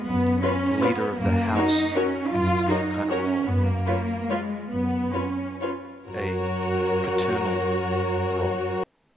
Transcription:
X:1
M:3/4
L:1/8
Q:1/4=148
K:F#
V:1 name="Violin section"
z2 c2 c2 | z2 c2 c2 | z2 c2 c2 | z2 c2 c2 |
z2 c2 c2 | c6- | c6 |]
V:2 name="Violin section"
z2 B2 B2 | z2 A2 A2 | z2 A2 A2 | z2 B2 B2 |
z2 B2 B2 | A6- | A6 |]
V:3 name="Viola section"
z2 E2 E2 | z2 F2 F2 | z2 F2 F2 | z2 E2 E2 |
z2 E2 E2 | F6- | F6 |]
V:4 name="Cello section"
B,2 C2 B,2 | A,2 D2 C2 | E2 D2 C2 | B, A,3 G,2 |
B,2 C2 z2 | F6- | F6 |]
V:5 name="Double bass section" clef=bass
F,,2 z4 | F,,2 z4 | F,,2 z4 | F,,2 z4 |
F,,2 z4 | F,,6- | F,,6 |]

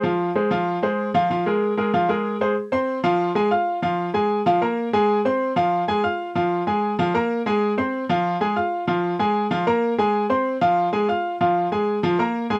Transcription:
X:1
M:4/4
L:1/8
Q:1/4=190
K:Fm
V:1 name="Upright piano"
[F,Ff]2 [A,Ac] [F,Ff]2 [A,Ac]2 [F,Ff] | [F,Ff] [A,AB]2 [A,AB] [F,Ff] [A,AB]2 [A,Ac] | z [Ccc']2 [F,Ff]2 [A,Aa] [Fff']2 | [F,Ff]2 [A,Aa]2 [F,Ff] [B,Bb]2 [A,Aa]- |
[A,Aa] [Ccc']2 [F,Ff]2 [A,Aa] [Fff']2 | [F,Ff]2 [A,Aa]2 [F,Ff] [B,Bb]2 [A,Aa]- | [A,Aa] [Ccc']2 [F,Ff]2 [A,Aa] [Fff']2 | [F,Ff]2 [A,Aa]2 [F,Ff] [B,Bb]2 [A,Aa]- |
[A,Aa] [Ccc']2 [F,Ff]2 [A,Aa] [Fff']2 | [F,Ff]2 [A,Aa]2 [F,Ff] [B,Bb]2 [A,Aa] |]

